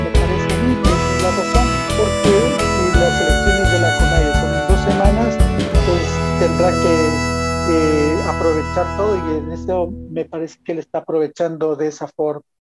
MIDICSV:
0, 0, Header, 1, 7, 480
1, 0, Start_track
1, 0, Tempo, 701098
1, 100, Time_signature, 4, 2, 24, 8
1, 8210, End_track
2, 0, Start_track
2, 0, Title_t, "Harmonica"
2, 0, Program_c, 0, 22
2, 572, Note_on_c, 0, 76, 99
2, 1029, Note_off_c, 0, 76, 0
2, 1050, Note_on_c, 0, 76, 108
2, 1294, Note_on_c, 0, 74, 102
2, 1304, Note_off_c, 0, 76, 0
2, 1764, Note_off_c, 0, 74, 0
2, 1768, Note_on_c, 0, 76, 107
2, 2016, Note_on_c, 0, 78, 116
2, 2026, Note_off_c, 0, 76, 0
2, 3458, Note_off_c, 0, 78, 0
2, 3930, Note_on_c, 0, 76, 89
2, 6376, Note_off_c, 0, 76, 0
2, 8210, End_track
3, 0, Start_track
3, 0, Title_t, "Reed electric piano"
3, 0, Program_c, 1, 4
3, 95, Note_on_c, 1, 71, 103
3, 96, Note_on_c, 1, 64, 103
3, 96, Note_on_c, 1, 68, 91
3, 797, Note_off_c, 1, 64, 0
3, 797, Note_off_c, 1, 71, 0
3, 798, Note_off_c, 1, 68, 0
3, 1776, Note_on_c, 1, 64, 80
3, 1777, Note_on_c, 1, 68, 74
3, 1778, Note_on_c, 1, 71, 82
3, 1953, Note_off_c, 1, 64, 0
3, 1954, Note_off_c, 1, 68, 0
3, 1954, Note_off_c, 1, 71, 0
3, 2013, Note_on_c, 1, 74, 96
3, 2014, Note_on_c, 1, 69, 74
3, 2016, Note_on_c, 1, 66, 81
3, 2716, Note_off_c, 1, 74, 0
3, 2717, Note_off_c, 1, 69, 0
3, 2718, Note_off_c, 1, 66, 0
3, 2731, Note_on_c, 1, 83, 73
3, 2958, Note_off_c, 1, 83, 0
3, 2978, Note_on_c, 1, 81, 78
3, 3203, Note_off_c, 1, 81, 0
3, 3228, Note_on_c, 1, 80, 70
3, 3336, Note_off_c, 1, 80, 0
3, 3341, Note_on_c, 1, 78, 65
3, 3452, Note_off_c, 1, 78, 0
3, 3460, Note_on_c, 1, 76, 71
3, 3683, Note_off_c, 1, 76, 0
3, 3699, Note_on_c, 1, 69, 86
3, 3699, Note_on_c, 1, 74, 98
3, 3700, Note_on_c, 1, 66, 89
3, 3875, Note_off_c, 1, 66, 0
3, 3875, Note_off_c, 1, 69, 0
3, 3924, Note_off_c, 1, 74, 0
3, 3925, Note_on_c, 1, 68, 85
3, 3939, Note_on_c, 1, 71, 71
3, 3955, Note_on_c, 1, 76, 102
3, 6853, Note_off_c, 1, 68, 0
3, 6860, Note_off_c, 1, 71, 0
3, 6868, Note_off_c, 1, 76, 0
3, 8210, End_track
4, 0, Start_track
4, 0, Title_t, "Accordion"
4, 0, Program_c, 2, 21
4, 0, Note_on_c, 2, 64, 79
4, 0, Note_on_c, 2, 69, 88
4, 0, Note_on_c, 2, 73, 84
4, 0, Note_on_c, 2, 76, 84
4, 81, Note_off_c, 2, 64, 0
4, 82, Note_off_c, 2, 69, 0
4, 82, Note_off_c, 2, 76, 0
4, 83, Note_off_c, 2, 73, 0
4, 100, Note_on_c, 2, 76, 85
4, 101, Note_on_c, 2, 71, 82
4, 102, Note_on_c, 2, 64, 86
4, 104, Note_on_c, 2, 68, 80
4, 2001, Note_off_c, 2, 71, 0
4, 2001, Note_off_c, 2, 76, 0
4, 2002, Note_off_c, 2, 64, 0
4, 2003, Note_off_c, 2, 68, 0
4, 2004, Note_on_c, 2, 62, 78
4, 2009, Note_on_c, 2, 69, 83
4, 2009, Note_on_c, 2, 74, 82
4, 2013, Note_on_c, 2, 66, 83
4, 3913, Note_off_c, 2, 62, 0
4, 3915, Note_off_c, 2, 74, 0
4, 3916, Note_off_c, 2, 69, 0
4, 3918, Note_off_c, 2, 66, 0
4, 3931, Note_on_c, 2, 71, 81
4, 3933, Note_on_c, 2, 76, 84
4, 3934, Note_on_c, 2, 68, 87
4, 3936, Note_on_c, 2, 64, 81
4, 6380, Note_off_c, 2, 71, 0
4, 6380, Note_off_c, 2, 76, 0
4, 6381, Note_off_c, 2, 68, 0
4, 6382, Note_off_c, 2, 64, 0
4, 8210, End_track
5, 0, Start_track
5, 0, Title_t, "Twelve-string acoustic guitar"
5, 0, Program_c, 3, 25
5, 0, Note_on_c, 3, 57, 75
5, 0, Note_on_c, 3, 61, 74
5, 0, Note_on_c, 3, 64, 90
5, 102, Note_off_c, 3, 57, 0
5, 104, Note_on_c, 3, 40, 97
5, 108, Note_off_c, 3, 61, 0
5, 109, Note_on_c, 3, 52, 99
5, 111, Note_off_c, 3, 64, 0
5, 111, Note_on_c, 3, 47, 106
5, 116, Note_on_c, 3, 56, 92
5, 117, Note_on_c, 3, 59, 110
5, 121, Note_on_c, 3, 64, 97
5, 457, Note_off_c, 3, 64, 0
5, 462, Note_off_c, 3, 40, 0
5, 465, Note_off_c, 3, 47, 0
5, 465, Note_off_c, 3, 52, 0
5, 465, Note_on_c, 3, 64, 60
5, 467, Note_off_c, 3, 59, 0
5, 468, Note_off_c, 3, 56, 0
5, 475, Note_on_c, 3, 59, 54
5, 483, Note_on_c, 3, 56, 53
5, 485, Note_on_c, 3, 52, 47
5, 583, Note_off_c, 3, 64, 0
5, 588, Note_off_c, 3, 52, 0
5, 588, Note_off_c, 3, 59, 0
5, 590, Note_on_c, 3, 40, 75
5, 592, Note_off_c, 3, 56, 0
5, 592, Note_on_c, 3, 47, 85
5, 597, Note_on_c, 3, 52, 88
5, 599, Note_on_c, 3, 56, 76
5, 600, Note_on_c, 3, 59, 93
5, 605, Note_on_c, 3, 64, 92
5, 813, Note_off_c, 3, 52, 0
5, 821, Note_on_c, 3, 52, 63
5, 822, Note_off_c, 3, 56, 0
5, 825, Note_off_c, 3, 40, 0
5, 825, Note_off_c, 3, 59, 0
5, 826, Note_off_c, 3, 47, 0
5, 830, Note_on_c, 3, 56, 76
5, 833, Note_off_c, 3, 64, 0
5, 833, Note_on_c, 3, 59, 62
5, 843, Note_on_c, 3, 64, 75
5, 1167, Note_off_c, 3, 64, 0
5, 1175, Note_on_c, 3, 64, 58
5, 1176, Note_off_c, 3, 59, 0
5, 1181, Note_off_c, 3, 52, 0
5, 1182, Note_off_c, 3, 56, 0
5, 1184, Note_on_c, 3, 59, 50
5, 1190, Note_on_c, 3, 56, 45
5, 1198, Note_on_c, 3, 52, 49
5, 1282, Note_off_c, 3, 52, 0
5, 1286, Note_off_c, 3, 56, 0
5, 1291, Note_on_c, 3, 52, 64
5, 1294, Note_on_c, 3, 56, 66
5, 1297, Note_off_c, 3, 59, 0
5, 1298, Note_off_c, 3, 64, 0
5, 1305, Note_on_c, 3, 59, 60
5, 1312, Note_on_c, 3, 64, 75
5, 1525, Note_off_c, 3, 52, 0
5, 1529, Note_on_c, 3, 40, 91
5, 1532, Note_off_c, 3, 56, 0
5, 1533, Note_on_c, 3, 47, 75
5, 1533, Note_on_c, 3, 52, 83
5, 1536, Note_off_c, 3, 59, 0
5, 1538, Note_off_c, 3, 64, 0
5, 1540, Note_on_c, 3, 56, 87
5, 1545, Note_on_c, 3, 59, 88
5, 1546, Note_on_c, 3, 64, 93
5, 1644, Note_off_c, 3, 64, 0
5, 1652, Note_off_c, 3, 59, 0
5, 1652, Note_on_c, 3, 64, 64
5, 1655, Note_off_c, 3, 40, 0
5, 1656, Note_off_c, 3, 47, 0
5, 1657, Note_off_c, 3, 52, 0
5, 1660, Note_off_c, 3, 56, 0
5, 1660, Note_on_c, 3, 59, 53
5, 1669, Note_on_c, 3, 56, 49
5, 1676, Note_on_c, 3, 52, 48
5, 1772, Note_off_c, 3, 52, 0
5, 1776, Note_off_c, 3, 64, 0
5, 1778, Note_off_c, 3, 56, 0
5, 1780, Note_off_c, 3, 59, 0
5, 1780, Note_on_c, 3, 52, 62
5, 1787, Note_on_c, 3, 56, 65
5, 1797, Note_on_c, 3, 59, 66
5, 1807, Note_on_c, 3, 64, 72
5, 2014, Note_off_c, 3, 52, 0
5, 2017, Note_on_c, 3, 50, 82
5, 2023, Note_off_c, 3, 56, 0
5, 2027, Note_off_c, 3, 59, 0
5, 2028, Note_on_c, 3, 57, 80
5, 2030, Note_on_c, 3, 62, 82
5, 2034, Note_off_c, 3, 64, 0
5, 2037, Note_on_c, 3, 66, 90
5, 2366, Note_off_c, 3, 66, 0
5, 2374, Note_on_c, 3, 66, 58
5, 2379, Note_off_c, 3, 50, 0
5, 2379, Note_off_c, 3, 62, 0
5, 2384, Note_off_c, 3, 57, 0
5, 2387, Note_on_c, 3, 62, 54
5, 2398, Note_on_c, 3, 57, 45
5, 2489, Note_off_c, 3, 57, 0
5, 2494, Note_on_c, 3, 50, 84
5, 2497, Note_off_c, 3, 66, 0
5, 2497, Note_on_c, 3, 57, 82
5, 2500, Note_off_c, 3, 62, 0
5, 2508, Note_on_c, 3, 62, 83
5, 2510, Note_on_c, 3, 66, 97
5, 2724, Note_off_c, 3, 50, 0
5, 2733, Note_on_c, 3, 50, 77
5, 2734, Note_off_c, 3, 57, 0
5, 2737, Note_off_c, 3, 62, 0
5, 2742, Note_on_c, 3, 57, 74
5, 2745, Note_off_c, 3, 66, 0
5, 2746, Note_on_c, 3, 62, 68
5, 2756, Note_on_c, 3, 66, 85
5, 3093, Note_off_c, 3, 66, 0
5, 3097, Note_off_c, 3, 50, 0
5, 3101, Note_off_c, 3, 57, 0
5, 3101, Note_on_c, 3, 66, 58
5, 3103, Note_off_c, 3, 62, 0
5, 3112, Note_on_c, 3, 62, 51
5, 3125, Note_on_c, 3, 57, 51
5, 3212, Note_on_c, 3, 50, 66
5, 3213, Note_off_c, 3, 57, 0
5, 3218, Note_off_c, 3, 62, 0
5, 3221, Note_off_c, 3, 66, 0
5, 3221, Note_on_c, 3, 57, 67
5, 3226, Note_on_c, 3, 62, 71
5, 3235, Note_on_c, 3, 66, 78
5, 3328, Note_off_c, 3, 66, 0
5, 3336, Note_off_c, 3, 50, 0
5, 3336, Note_on_c, 3, 66, 56
5, 3340, Note_off_c, 3, 62, 0
5, 3341, Note_off_c, 3, 57, 0
5, 3348, Note_on_c, 3, 62, 52
5, 3352, Note_on_c, 3, 57, 45
5, 3448, Note_off_c, 3, 57, 0
5, 3451, Note_off_c, 3, 62, 0
5, 3452, Note_on_c, 3, 50, 84
5, 3456, Note_off_c, 3, 66, 0
5, 3456, Note_on_c, 3, 57, 93
5, 3459, Note_on_c, 3, 62, 89
5, 3464, Note_on_c, 3, 66, 86
5, 3560, Note_off_c, 3, 66, 0
5, 3568, Note_on_c, 3, 66, 67
5, 3573, Note_off_c, 3, 62, 0
5, 3576, Note_off_c, 3, 50, 0
5, 3578, Note_off_c, 3, 57, 0
5, 3581, Note_on_c, 3, 62, 63
5, 3594, Note_on_c, 3, 57, 52
5, 3683, Note_off_c, 3, 57, 0
5, 3685, Note_on_c, 3, 50, 68
5, 3691, Note_on_c, 3, 57, 69
5, 3694, Note_off_c, 3, 66, 0
5, 3695, Note_off_c, 3, 62, 0
5, 3703, Note_on_c, 3, 62, 82
5, 3707, Note_on_c, 3, 66, 77
5, 3908, Note_on_c, 3, 40, 77
5, 3933, Note_off_c, 3, 50, 0
5, 3936, Note_off_c, 3, 57, 0
5, 3938, Note_on_c, 3, 47, 87
5, 3942, Note_off_c, 3, 62, 0
5, 3944, Note_off_c, 3, 66, 0
5, 3961, Note_on_c, 3, 52, 87
5, 3983, Note_on_c, 3, 56, 86
5, 4006, Note_on_c, 3, 59, 95
5, 4031, Note_on_c, 3, 64, 98
5, 6872, Note_off_c, 3, 40, 0
5, 6887, Note_off_c, 3, 47, 0
5, 6899, Note_off_c, 3, 52, 0
5, 6909, Note_off_c, 3, 56, 0
5, 6921, Note_off_c, 3, 59, 0
5, 6933, Note_off_c, 3, 64, 0
5, 8210, End_track
6, 0, Start_track
6, 0, Title_t, "Fingered electric bass"
6, 0, Program_c, 4, 33
6, 99, Note_on_c, 4, 28, 101
6, 254, Note_off_c, 4, 28, 0
6, 337, Note_on_c, 4, 28, 90
6, 493, Note_off_c, 4, 28, 0
6, 581, Note_on_c, 4, 28, 75
6, 891, Note_off_c, 4, 28, 0
6, 1061, Note_on_c, 4, 35, 100
6, 1216, Note_off_c, 4, 35, 0
6, 1301, Note_on_c, 4, 28, 98
6, 1456, Note_off_c, 4, 28, 0
6, 1537, Note_on_c, 4, 38, 101
6, 1693, Note_off_c, 4, 38, 0
6, 1780, Note_on_c, 4, 28, 90
6, 1935, Note_off_c, 4, 28, 0
6, 2017, Note_on_c, 4, 38, 102
6, 2173, Note_off_c, 4, 38, 0
6, 2254, Note_on_c, 4, 38, 82
6, 2411, Note_off_c, 4, 38, 0
6, 2494, Note_on_c, 4, 45, 86
6, 2651, Note_off_c, 4, 45, 0
6, 2733, Note_on_c, 4, 38, 91
6, 2891, Note_off_c, 4, 38, 0
6, 2978, Note_on_c, 4, 38, 90
6, 3134, Note_off_c, 4, 38, 0
6, 3217, Note_on_c, 4, 38, 92
6, 3373, Note_off_c, 4, 38, 0
6, 3454, Note_on_c, 4, 38, 85
6, 3611, Note_off_c, 4, 38, 0
6, 3697, Note_on_c, 4, 42, 97
6, 3853, Note_off_c, 4, 42, 0
6, 3938, Note_on_c, 4, 28, 107
6, 6859, Note_off_c, 4, 28, 0
6, 8210, End_track
7, 0, Start_track
7, 0, Title_t, "Drums"
7, 101, Note_on_c, 9, 51, 106
7, 102, Note_on_c, 9, 36, 116
7, 108, Note_on_c, 9, 82, 92
7, 169, Note_off_c, 9, 51, 0
7, 170, Note_off_c, 9, 36, 0
7, 177, Note_off_c, 9, 82, 0
7, 338, Note_on_c, 9, 51, 82
7, 346, Note_on_c, 9, 82, 114
7, 407, Note_off_c, 9, 51, 0
7, 414, Note_off_c, 9, 82, 0
7, 469, Note_on_c, 9, 82, 32
7, 538, Note_off_c, 9, 82, 0
7, 578, Note_on_c, 9, 51, 107
7, 580, Note_on_c, 9, 36, 85
7, 586, Note_on_c, 9, 38, 118
7, 586, Note_on_c, 9, 82, 92
7, 647, Note_off_c, 9, 51, 0
7, 648, Note_off_c, 9, 36, 0
7, 654, Note_off_c, 9, 38, 0
7, 655, Note_off_c, 9, 82, 0
7, 817, Note_on_c, 9, 51, 87
7, 818, Note_on_c, 9, 82, 108
7, 885, Note_off_c, 9, 51, 0
7, 886, Note_off_c, 9, 82, 0
7, 938, Note_on_c, 9, 82, 27
7, 1006, Note_off_c, 9, 82, 0
7, 1057, Note_on_c, 9, 51, 108
7, 1059, Note_on_c, 9, 36, 87
7, 1060, Note_on_c, 9, 82, 77
7, 1126, Note_off_c, 9, 51, 0
7, 1127, Note_off_c, 9, 36, 0
7, 1128, Note_off_c, 9, 82, 0
7, 1298, Note_on_c, 9, 51, 71
7, 1300, Note_on_c, 9, 82, 101
7, 1366, Note_off_c, 9, 51, 0
7, 1369, Note_off_c, 9, 82, 0
7, 1417, Note_on_c, 9, 82, 26
7, 1486, Note_off_c, 9, 82, 0
7, 1533, Note_on_c, 9, 51, 101
7, 1534, Note_on_c, 9, 82, 70
7, 1540, Note_on_c, 9, 38, 115
7, 1601, Note_off_c, 9, 51, 0
7, 1603, Note_off_c, 9, 82, 0
7, 1609, Note_off_c, 9, 38, 0
7, 1771, Note_on_c, 9, 82, 95
7, 1774, Note_on_c, 9, 51, 73
7, 1839, Note_off_c, 9, 82, 0
7, 1842, Note_off_c, 9, 51, 0
7, 2013, Note_on_c, 9, 82, 66
7, 2016, Note_on_c, 9, 36, 113
7, 2081, Note_off_c, 9, 82, 0
7, 2084, Note_off_c, 9, 36, 0
7, 2256, Note_on_c, 9, 36, 72
7, 2256, Note_on_c, 9, 82, 103
7, 2324, Note_off_c, 9, 36, 0
7, 2324, Note_off_c, 9, 82, 0
7, 2374, Note_on_c, 9, 36, 58
7, 2443, Note_off_c, 9, 36, 0
7, 2495, Note_on_c, 9, 36, 80
7, 2498, Note_on_c, 9, 82, 81
7, 2564, Note_off_c, 9, 36, 0
7, 2567, Note_off_c, 9, 82, 0
7, 2732, Note_on_c, 9, 82, 93
7, 2736, Note_on_c, 9, 36, 85
7, 2800, Note_off_c, 9, 82, 0
7, 2805, Note_off_c, 9, 36, 0
7, 2856, Note_on_c, 9, 36, 78
7, 2924, Note_off_c, 9, 36, 0
7, 2968, Note_on_c, 9, 82, 64
7, 2975, Note_on_c, 9, 36, 91
7, 3036, Note_off_c, 9, 82, 0
7, 3043, Note_off_c, 9, 36, 0
7, 3210, Note_on_c, 9, 82, 88
7, 3216, Note_on_c, 9, 36, 89
7, 3278, Note_off_c, 9, 82, 0
7, 3284, Note_off_c, 9, 36, 0
7, 3348, Note_on_c, 9, 38, 83
7, 3416, Note_off_c, 9, 38, 0
7, 3456, Note_on_c, 9, 36, 102
7, 3456, Note_on_c, 9, 82, 72
7, 3524, Note_off_c, 9, 82, 0
7, 3525, Note_off_c, 9, 36, 0
7, 3694, Note_on_c, 9, 82, 85
7, 3697, Note_on_c, 9, 36, 107
7, 3763, Note_off_c, 9, 82, 0
7, 3766, Note_off_c, 9, 36, 0
7, 3814, Note_on_c, 9, 82, 24
7, 3822, Note_on_c, 9, 38, 94
7, 3882, Note_off_c, 9, 82, 0
7, 3891, Note_off_c, 9, 38, 0
7, 3933, Note_on_c, 9, 82, 80
7, 3934, Note_on_c, 9, 49, 91
7, 3935, Note_on_c, 9, 36, 115
7, 4002, Note_off_c, 9, 49, 0
7, 4002, Note_off_c, 9, 82, 0
7, 4004, Note_off_c, 9, 36, 0
7, 8210, End_track
0, 0, End_of_file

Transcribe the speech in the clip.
Me parece a mí que esa es la razón, porque si las elecciones de la CONAIE son en dos semanas, pues tendrá que eh, aprovechar todo y en eso me parece que él está aprovechando de esa forma.